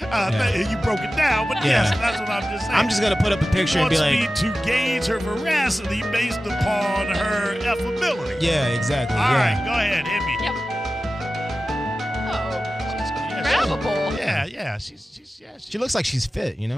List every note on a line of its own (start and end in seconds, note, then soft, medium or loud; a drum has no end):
0.00 0.62 A2 medium
0.00 0.56 A2 medium
0.00 0.19 G3 medium
0.00 0.20 C#4 medium
0.00 0.20 E4 medium
0.00 0.31 C#5 medium
0.00 kick medium
0.00 ride soft
0.18 cross-stick medium
0.30 0.76 G3 medium
0.30 0.76 C#4 soft
0.30 0.77 E4 medium
0.30 0.41 D5 medium
0.30 ride medium
0.39 0.50 C#5 medium
0.47 0.58 B4 medium
0.47 kick medium
0.47 cross-stick medium
0.47 ride soft
0.57 0.67 C#5 medium
0.65 1.21 C#3 medium
0.65 1.27 E3 medium
0.65 0.82 E5 medium
0.65 kick medium
0.65 ride medium
0.82 0.94 G3 medium
0.82 0.94 C#4 medium
0.82 0.94 E4 medium
0.82 1.12 F#5 medium
0.82 cross-stick medium
0.97 1.17 G3 medium
0.97 1.17 C#4 medium
0.97 1.17 E4 medium
0.97 ride medium
1.12 1.28 G5 medium
1.12 kick medium
1.12 cross-stick medium
1.12 ride soft
1.30 1.92 D3 medium
1.30 1.45 D3 loud
1.30 1.61 F#3 medium
1.30 1.61 C#4 medium
1.30 1.62 E4 medium
1.30 1.61 A5 loud
1.30 kick medium
1.30 cross-stick medium
1.30 ride soft
1.47 1.89 A2 medium
1.61 1.96 F#5 medium
1.61 cross-stick medium
1.61 ride medium
1.76 2.22 F#3 medium
1.76 2.22 C#4 medium
1.76 2.22 E4 medium
1.76 kick medium
1.76 ride soft
1.95 2.51 A2 medium
1.95 2.57 A2 soft
1.95 2.14 E5 loud
1.95 kick medium
1.95 cross-stick medium
1.95 ride medium
2.12 2.41 F#5 medium
2.12 cross-stick medium
2.26 2.70 F#3 medium
2.26 2.70 C#4 medium
2.26 2.70 E4 medium
2.26 ride soft
2.42 2.60 G5 medium
2.42 kick medium
2.42 cross-stick medium
2.42 ride soft
2.59 3.16 A2 medium
2.59 3.22 D3 medium
2.59 2.92 A5 medium
2.59 kick medium
2.59 ride soft
2.77 cross-stick medium
2.91 3.23 F#3 medium
2.91 3.23 C#4 soft
2.91 3.24 E4 medium
2.91 3.26 F#5 medium
2.91 ride soft
3.06 kick medium
3.06 cross-stick medium
3.06 ride soft
3.24 3.87 A2 medium
3.24 3.80 D3 medium
3.24 3.42 C#5 medium
3.24 kick medium
3.24 ride medium
3.41 3.53 F#3 medium
3.41 3.53 C#4 medium
3.41 3.53 E4 medium
3.41 3.72 D5 medium
3.41 cross-stick medium
3.56 3.76 F#3 medium
3.56 3.76 C#4 medium
3.56 3.77 E4 medium
3.56 ride medium
3.70 3.88 E5 medium
3.70 kick medium
3.70 cross-stick medium
3.70 ride soft
3.88 4.52 C#3 medium
3.88 4.04 C#3 loud
3.88 4.21 E3 medium
3.88 4.21 B3 medium
3.88 4.21 D#4 medium
3.88 4.23 C#5 loud
3.88 kick medium
3.88 cross-stick medium
3.88 ride soft
4.08 4.49 G#2 medium
4.21 4.56 D#5 medium
4.21 cross-stick medium
4.21 ride medium
4.36 4.81 E3 medium
4.36 4.81 B3 medium
4.36 4.81 D#4 medium
4.36 kick medium
4.36 ride medium
4.54 5.16 G#2 soft
4.54 5.10 E3 medium
4.54 4.87 C#5 loud
4.54 kick loud
4.54 cross-stick medium
4.54 ride medium
4.72 cross-stick medium
4.85 5.16 E3 medium
4.85 5.17 B3 medium
4.85 5.17 D#4 medium
4.85 5.19 B4 medium
4.85 ride soft
5.01 kick medium
5.01 cross-stick medium
5.01 ride soft
5.20 5.81 F#3 medium
5.20 5.75 F#3 medium
5.20 5.47 A#3 medium
5.20 5.47 E4 medium
5.20 5.48 G#4 medium
5.20 5.55 A#4 medium
5.20 kick medium
5.20 ride medium
5.37 cross-stick medium
5.51 5.82 A#3 soft
5.51 5.82 E4 soft
5.51 5.83 G#4 medium
5.51 ride medium
5.66 kick medium
5.66 cross-stick medium
5.66 ride soft
5.84 6.14 G#2 medium
5.84 6.46 C#3 medium
5.84 5.93 C#5 medium
5.84 kick medium
5.84 ride medium
6.01 6.45 A#3 medium
6.01 6.45 E4 medium
6.01 6.45 G#4 medium
6.01 6.16 D#5 medium
6.01 cross-stick medium
6.15 6.46 A#2 medium
6.15 ride medium
6.30 6.39 E5 medium
6.30 kick medium
6.30 cross-stick medium
6.30 ride soft
6.49 6.63 B2 loud
6.49 7.11 B2 medium
6.49 6.93 F#3 medium
6.49 6.94 A#3 medium
6.49 6.94 D#4 medium
6.49 6.83 F#5 loud
6.49 kick medium
6.49 cross-stick medium
6.49 ride medium
6.67 7.08 F#3 medium
6.81 7.47 D#5 loud
6.81 cross-stick medium
6.81 ride medium
6.96 7.40 F#3 medium
6.96 7.41 A#3 medium
6.96 7.41 D#4 medium
6.96 kick medium
6.96 ride soft
7.14 7.76 F#2 soft
7.14 7.70 F#3 medium
7.14 kick medium
7.14 cross-stick medium
7.14 ride soft
7.32 cross-stick medium
7.45 7.88 F#3 medium
7.45 7.88 A#3 medium
7.45 7.88 D#4 medium
7.45 8.11 A#4 loud
7.45 ride soft
7.60 kick medium
7.60 cross-stick medium
7.60 ride soft
7.79 8.41 B2 medium
7.79 8.34 F#3 loud
7.79 kick medium
7.79 ride soft
7.96 cross-stick medium
8.10 8.41 F#3 medium
8.10 8.42 D#4 medium
8.10 8.46 B4 medium
8.10 ride medium
8.25 kick medium
8.25 cross-stick medium
8.25 ride soft
8.44 9.05 F#2 medium
8.44 8.99 C#3 medium
8.44 8.61 C#5 medium
8.44 kick medium
8.44 ride soft
8.61 8.72 F#3 medium
8.61 8.72 A#3 medium
8.61 8.72 D#4 medium
8.61 8.89 D#5 medium
8.61 cross-stick medium
8.75 9.03 F#3 medium
8.75 9.03 A#3 medium
8.75 9.03 D#4 medium
8.75 ride medium
8.90 9.10 F5 loud
8.90 kick medium
8.90 cross-stick medium
8.90 ride soft
9.08 9.71 E3 medium
9.08 9.23 E3 loud
9.08 9.53 G3 medium
9.08 9.53 D4 medium
9.08 9.53 F#4 medium
9.08 9.42 F#5 loud
9.08 kick medium
9.08 cross-stick medium
9.08 ride soft
9.25 9.67 B2 medium
9.40 9.79 G5 loud
9.40 cross-stick medium
9.40 ride medium
9.55 10.00 G3 medium
9.55 10.00 D4 medium
9.55 10.00 F#4 medium
9.55 kick medium
9.55 ride soft
9.74 10.36 B2 soft
9.74 10.29 E3 medium
9.74 kick medium
9.74 cross-stick medium
9.74 ride medium
9.91 cross-stick medium
10.04 10.26 G3 medium
10.04 10.27 D4 medium
10.04 10.27 F#4 medium
10.04 10.66 B5 loud
10.04 ride medium
10.20 kick medium
10.20 cross-stick medium
10.20 ride soft
10.38 10.94 A2 loud
10.38 11.00 A3 medium
10.38 10.57 C#4 medium
10.38 10.58 G4 medium
10.38 10.58 B4 medium
10.38 kick medium
10.38 ride medium
10.56 cross-stick medium
10.69 11.14 C#4 medium
10.69 11.14 G4 soft
10.69 11.14 B4 medium
10.69 11.00 G5 loud
10.69 ride soft
10.85 kick medium
10.85 cross-stick medium
10.85 ride medium
11.03 11.59 A2 medium
11.03 11.65 E3 medium
11.03 11.22 E5 medium
11.03 kick medium
11.03 ride medium
11.20 11.31 C#4 medium
11.20 11.32 G4 medium
11.20 11.32 B4 medium
11.20 11.49 F#5 loud
11.20 cross-stick medium
11.34 11.55 C#4 medium
11.34 11.55 G4 medium
11.34 11.55 B4 medium
11.34 ride medium
11.49 11.70 G5 medium
11.49 kick medium
11.49 cross-stick medium
11.49 ride soft
11.68 12.30 D3 medium
11.68 11.82 D3 loud
11.68 11.99 A3 medium
11.68 11.99 B3 medium
11.68 11.99 F#4 medium
11.68 11.99 A5 loud
11.68 kick medium
11.68 cross-stick medium
11.68 ride soft
11.86 12.27 A2 medium
11.99 12.30 F#5 medium
11.99 cross-stick medium
11.99 ride soft
12.14 12.59 A3 medium
12.14 12.60 B3 medium
12.14 12.60 F#4 medium
12.14 kick medium
12.14 ride soft
12.33 12.95 A2 soft
12.33 12.89 A2 medium
12.33 12.49 E5 loud
12.33 kick medium
12.33 cross-stick medium
12.33 ride medium
12.50 12.82 F#5 medium
12.50 cross-stick medium
12.65 13.08 A3 medium
12.65 13.08 B3 medium
12.65 13.08 F#4 medium
12.65 ride soft
12.80 12.98 G5 medium
12.80 kick medium
12.80 cross-stick medium
12.80 ride soft
12.98 13.54 A2 medium
12.98 13.60 D3 medium
12.98 13.30 A5 loud
12.98 kick medium
12.98 ride soft
13.16 cross-stick medium
13.29 13.61 A3 medium
13.29 13.61 B3 medium
13.29 13.61 F#4 medium
13.29 13.66 F#5 medium
13.29 ride soft
13.45 kick medium
13.45 cross-stick medium
13.45 ride soft
13.63 14.17 A2 medium
13.63 14.17 D3 medium
13.63 13.84 C#5 medium
13.63 kick medium
13.63 ride soft
13.81 13.92 A3 medium
13.81 13.92 B3 medium
13.81 13.92 F#4 medium
13.81 14.13 D5 loud
13.81 cross-stick medium
13.95 14.17 A3 medium
13.95 14.17 B3 medium
13.95 14.17 F#4 medium
13.95 ride soft
14.10 14.17 E5 medium
14.10 kick medium
14.10 cross-stick medium
14.10 ride soft